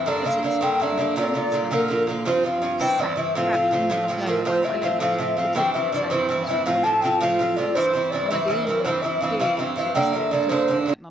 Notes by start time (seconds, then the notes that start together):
0.06 G2 D3 A#3 D4 D5
0.24 G2 D3 A#3 D4 F5
0.43 G2 D3 A#3 D4
0.61 G2 D3 A#3 D4 G5
0.80 G2 D3 A#3 D4 E5
0.98 G2 D3 A#3 D4
1.16 A#2 D3 A#3 F4 D5
1.34 A#2 D3 A#3 F4 D5
1.52 A#2 D3 A#3 F4
1.64 A4
1.71 A#2 D3 A#3 F4 A#4
1.88 A#2 D3 A#3 F4
2.07 A#2 D3 A#3 F4
2.25 G2 F3 C4 F4 C5
2.43 G2 F3 C4 F4 F5
2.62 G2 F3 C4 F4
2.80 G2 E3 C4 E4 G5
2.98 G2 E3 C4 E4 D5
3.16 G2 E3 C4 E4 E5
3.35 A2 F3 C4 F4 F5
3.53 A2 F3 C4 F4
3.71 A2 F3 C4 F4
3.90 A2 F3 C4 F4
4.08 A2 F3 C4 F4
4.26 A2 F3 C4 F4 A#4
4.45 A2 F3 C4 F4 C5
4.63 A2 F3 C4 F4 E5
4.82 A2 F3 C4 F4 F5
5.00 A2 F3 C4 F4 F5
5.18 A2 F3 C4 F4 E5
5.37 A2 F3 C4 F4 F5
5.55 G2 E3 C4 E4 G5
5.73 G2 E3 C4 E4 E5
5.92 G2 E3 C4 E4 D5
6.10 G2 E3 C4 E4 C5
6.29 G2 E3 C4 E4
6.43 E5 F5
6.47 G2 E3 C4 E4 E5
6.65 A2 F3 C4 F4 F5
6.83 A2 F3 C4 F4 A5
7.02 A2 F3 C4 F4 G5
7.20 A2 F3 C4 F4 F5
7.39 A2 F3 C4 F4
7.57 A2 F3 C4 F4 D5
7.75 G2 E3 C4 E4 C5
7.94 G2 E3 C4 E4
8.11 G2 E3 C4 D5
8.15 E4
8.29 G2 E3 C4 E4 E5
8.48 G2 E3 C4 E4
8.65 G2 E3 C4 A#4
8.70 E4
8.80 C5 D5
8.85 G2 E3 C4 E4 C5
9.02 G2 E3 C4 E5
9.06 E4
9.21 G2 E3 C4 E4 F5
9.39 G2 E3 C4 E4 F5
9.57 G2 E3 C4 E4 E5
9.76 G2 E3 C4 E4 F5
9.94 G2 D3 A#3 D4 G5
10.12 G2 D3 A#3 D4 E5
10.31 G2 D3 A#3 D4 D5
10.49 G2 D3 A#3 D4 C5
10.68 G2 D3 A#3 D4
10.86 G2 D3 A#3 D4